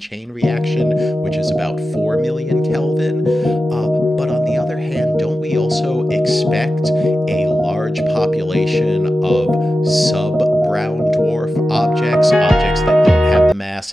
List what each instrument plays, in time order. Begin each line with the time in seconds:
0.42 harp D#3 D#4 F#4 A#4, felt piano F5
0.80 felt piano D#5
0.98 harp D#3 D#4 F#4 A#4
1.27 felt piano D#5
1.47 felt piano D#5
1.55 felt piano F5
1.94 felt piano D#5
2.13 felt piano A#4
2.49 harp D#3 D#4 F#4 A#4
2.70 felt piano A#4
3.25 harp D#3 D#4 F#4 A#4, felt piano B4
3.44 harp D#3 D#4 F#4 A#4, felt piano F5
3.83 felt piano D#5
4.00 harp D#3 D#4 F#4 A#4
4.30 felt piano D#5
4.48 felt piano D#5
4.58 felt piano F5
4.95 felt piano D#5
5.14 felt piano A#4
5.51 harp D#3 D#4 F#4 A#4
5.71 felt piano F5
6.09 felt piano D#5
6.27 harp D#3 D#4 F#4 G#4
6.45 harp D#3 D#4 F#4 A#4, felt piano F5
6.84 felt piano D#5
7.02 harp D#3 D#4 F#4 A#4
7.31 felt piano D#5
7.51 felt piano D#5
7.59 felt piano F5
7.98 felt piano D#5
8.17 felt piano A#4
8.53 harp D#3 D#4 F#4 A#4
8.73 felt piano A#4
9.29 harp D#3 D#4 F#4 A#4, felt piano B4
9.47 harp D#3 D#4 F#4 A#4, felt piano F5
9.87 felt piano D#5
10.04 harp D#3 D#4 F#4 A#4
10.34 felt piano D#5
10.52 felt piano D#5
10.62 felt piano F5
10.99 felt piano D#5
11.18 felt piano A#4
11.55 harp D#3 D#4 F#4 A#4
11.75 felt piano F5
12.13 felt piano D#5
12.30 harp D#3 D#4 F#4 G#4
12.49 808-style bass D#1, harp D#3 D#4 F#4 A#4, felt piano F5
12.87 felt piano D#5
13.06 808-style bass D#2, harp D#3 D#4 F#4 A#4
13.35 felt piano D#5